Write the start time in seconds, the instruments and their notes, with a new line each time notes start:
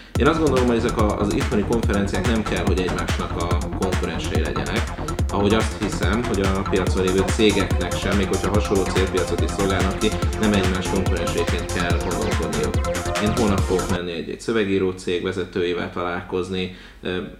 0.15 ambient pad F4, kick, closed hi-hat, high woodblock
0.26 analog synth bass F1, acid bass F3, closed hi-hat
0.36 analog synth bass F1, acid bass F4, high woodblock
0.47 analog synth bass F1, acid bass F#3, closed hi-hat
0.55 acid bass A3, ambient pad C5, kick, clap, closed hi-hat
0.68 analog synth bass F2, closed hi-hat, high woodblock
0.77 analog synth bass F1, acid bass D#3, ambient pad F5
0.89 analog synth bass F1, acid bass F3, closed hi-hat, high woodblock
0.99 acid bass F#4, kick, closed hi-hat
1.10 analog synth bass F1, acid bass F3, closed hi-hat
1.20 analog synth bass F1, acid bass D#3, high woodblock
1.31 analog synth bass F1, closed hi-hat
1.41 acid bass A3, kick, clap, closed hi-hat, high woodblock
1.52 analog synth bass F1, acid bass F3, closed hi-hat
1.62 analog synth bass F1, acid bass D#3
1.73 analog synth bass F1, acid bass F3, closed hi-hat, high woodblock
1.83 kick, closed hi-hat
1.94 analog synth bass F1, acid bass F3, closed hi-hat, high woodblock
2.04 analog synth bass F1, acid bass F4
2.15 analog synth bass F1, acid bass F#3, closed hi-hat
2.25 acid bass A3, kick, clap, closed hi-hat, high woodblock
2.36 analog synth bass F2, closed hi-hat
2.46 analog synth bass F1, acid bass D#3, clap, high woodblock
2.56 analog synth bass F1, acid bass F3, closed hi-hat
2.67 acid bass F#4, kick, closed hi-hat
2.77 analog synth bass F1, acid bass F3, closed hi-hat, high woodblock
2.88 analog synth bass F1, acid bass D#3, clap, zap
2.98 analog synth bass F1, closed hi-hat, high woodblock
3.09 acid bass A3, kick, clap, closed hi-hat
3.19 analog synth bass F1, acid bass F3, closed hi-hat
3.30 analog synth bass F1, acid bass D#3, high woodblock
3.40 analog synth bass F1, acid bass F3, closed hi-hat
3.51 kick, closed hi-hat, high woodblock
3.61 analog synth bass F1, acid bass F3, closed hi-hat
3.72 analog synth bass F1, acid bass F4
3.82 analog synth bass F1, acid bass F#3, closed hi-hat, high woodblock
3.93 acid bass A3, kick, clap, closed hi-hat
4.03 analog synth bass F2, closed hi-hat, high woodblock
4.14 analog synth bass F1, acid bass D#3
4.24 analog synth bass F1, acid bass F3, closed hi-hat
4.35 acid bass F#4, kick, closed hi-hat, high woodblock
4.45 analog synth bass F1, acid bass F3, closed hi-hat
4.56 analog synth bass F1, acid bass D#3, high woodblock
4.66 analog synth bass F1, closed hi-hat
4.77 acid bass A3, kick, clap, closed hi-hat
4.87 analog synth bass F1, acid bass F3, closed hi-hat, high woodblock
4.98 analog synth bass F1, acid bass D#3
5.08 analog synth bass F1, acid bass F3, closed hi-hat, high woodblock
5.19 kick, closed hi-hat
5.29 analog synth bass F1, acid bass F3, closed hi-hat
5.40 analog synth bass F1, acid bass F4, high woodblock
5.50 analog synth bass F1, acid bass F#3, closed hi-hat
5.61 acid bass A3, kick, clap, closed hi-hat, high woodblock
5.71 analog synth bass F2, closed hi-hat
5.82 analog synth bass F1, acid bass D#3, clap
5.92 analog synth bass F1, acid bass F3, closed hi-hat, high woodblock
6.03 acid bass F#4, kick, closed hi-hat
6.13 analog synth bass F1, acid bass F3, closed hi-hat, high woodblock
6.24 analog synth bass F1, acid bass F4, clap
6.34 analog synth bass F1, closed hi-hat
6.45 acid bass F3, kick, clap, closed hi-hat, high woodblock
6.55 analog synth bass F1, acid bass D#3, closed hi-hat
6.66 analog synth bass F1, acid bass F3, high woodblock
6.76 analog synth bass F1, acid bass F3, closed hi-hat
6.87 acid bass D#3, synth drone F3 C4, digital synth lead A#4, kick, closed hi-hat, high woodblock
6.97 analog synth bass F1, acid bass F3, closed hi-hat
7.08 analog synth bass F1, acid bass F4, open hi-hat, high woodblock
7.18 analog synth bass F1, acid bass F#3, digital synth lead C5, closed hi-hat
7.29 acid bass A3, kick, clap, closed hi-hat
7.39 analog synth bass F2, closed hi-hat, high woodblock
7.50 analog synth bass F1, acid bass D#3, digital synth lead A#4, open hi-hat
7.60 analog synth bass F1, acid bass F3, closed hi-hat, high woodblock
7.71 acid bass F#4, digital synth lead C5, kick, closed hi-hat
7.81 analog synth bass F1, acid bass F3, closed hi-hat
7.91 analog synth bass F1, acid bass D#3, open hi-hat, high woodblock
8.02 analog synth bass F1, digital synth lead D#5, closed hi-hat
8.12 acid bass A3, kick, clap, closed hi-hat, high woodblock
8.23 analog synth bass F1, acid bass F3, closed hi-hat
8.33 analog synth bass F1, digital synth lead D#5, open hi-hat
8.44 analog synth bass F1, acid bass F3, closed hi-hat, high woodblock
8.54 acid bass D#3, digital synth lead C5, kick, closed hi-hat
8.65 analog synth bass F1, acid bass F3, closed hi-hat, high woodblock
8.75 analog synth bass F1, acid bass F4, open hi-hat
8.86 analog synth bass F1, acid bass F#3, digital synth lead C5, closed hi-hat
8.96 acid bass A3, kick, clap, closed hi-hat, high woodblock
9.07 analog synth bass F2, closed hi-hat
9.17 analog synth bass F1, acid bass D#3, digital synth lead C5, clap, open hi-hat, high woodblock
9.28 analog synth bass F1, acid bass F3, closed hi-hat
9.38 acid bass F#4, digital synth lead D#5, kick, closed hi-hat
9.49 analog synth bass F1, acid bass F3, closed hi-hat, high woodblock
9.59 analog synth bass F1, acid bass D#3, clap, open hi-hat
9.70 analog synth bass F1, digital synth lead F5, closed hi-hat, high woodblock
9.80 acid bass A3, kick, clap, closed hi-hat
9.91 analog synth bass F1, acid bass F3, closed hi-hat
10.01 analog synth bass F1, digital synth lead F5, open hi-hat, high woodblock
10.12 analog synth bass F1, acid bass F3, closed hi-hat
10.22 acid bass D#3, digital synth lead A4, kick, closed hi-hat, high woodblock
10.33 analog synth bass F1, acid bass F3, closed hi-hat
10.43 analog synth bass F1, acid bass F4, open hi-hat
10.54 analog synth bass F1, acid bass F#3, digital synth lead A#4, closed hi-hat, high woodblock
10.64 acid bass A3, kick, clap, closed hi-hat
10.75 analog synth bass F2, closed hi-hat, high woodblock
10.85 analog synth bass F1, acid bass D#3, digital synth lead A4, open hi-hat
10.96 analog synth bass F1, acid bass F3, closed hi-hat
11.06 acid bass F#4, digital synth lead C5, kick, closed hi-hat, high woodblock
11.17 analog synth bass F1, acid bass F3, closed hi-hat
11.27 analog synth bass F1, acid bass D#3, open hi-hat, high woodblock
11.38 analog synth bass F1, digital synth lead C5, closed hi-hat
11.48 acid bass A3, kick, clap, closed hi-hat
11.59 analog synth bass F1, acid bass F3, closed hi-hat, high woodblock
11.69 analog synth bass F1, digital synth lead C#5, open hi-hat
11.80 analog synth bass F1, acid bass F3, closed hi-hat, high woodblock
11.90 acid bass D#3, digital synth lead A#4, kick, closed hi-hat
12.01 analog synth bass F1, acid bass F3, closed hi-hat
12.11 analog synth bass F1, acid bass F4, open hi-hat, high woodblock
12.22 analog synth bass F1, acid bass F#3, digital synth lead C5, closed hi-hat
12.32 acid bass A3, kick, clap, closed hi-hat, high woodblock
12.43 analog synth bass F2, closed hi-hat
12.53 analog synth bass F1, acid bass D#3, digital synth lead A#4, clap, open hi-hat
12.63 analog synth bass F1, acid bass F3, closed hi-hat, high woodblock
12.74 acid bass F#4, digital synth lead C5, kick, closed hi-hat, swell
12.84 analog synth bass F1, acid bass F3, closed hi-hat, high woodblock
12.95 analog synth bass F2, acid bass F4, clap, open hi-hat
13.05 analog synth bass F1, acid bass F4, digital synth lead D#5, closed hi-hat
13.16 acid bass F3, clap, closed hi-hat, high woodblock
13.26 analog synth bass F1, acid bass F3, closed hi-hat, high tom
13.37 analog synth bass F1, acid bass F#3, digital synth lead F5, snare, open hi-hat, high woodblock
13.47 analog synth bass F1, acid bass F3, closed hi-hat, mid tom
13.58 acid bass D#3, synth drone F3 C4, digital synth lead A#4, kick, closed hi-hat, crash, impact, high woodblock
13.68 analog synth bass F1, acid bass F3
13.79 analog synth bass F1, acid bass F4, open hi-hat, high woodblock
13.89 analog synth bass F1, acid bass F#3, digital synth lead C5, closed hi-hat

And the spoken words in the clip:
Én azt gondolom, hogy ezek az itthoni konferenciák nem kell, hogy egymásnak a konkurensei legyenek, ahogy azt hiszem, hogy a piacon lévő cégeknek sem, még hogyha hasonló célpiacot is szolgálnak ki, nem egymás konkurenseiként kell gondolkodniuk. Én holnap fogok menni egy-egy szövegíró cég vezetőjével találkozni,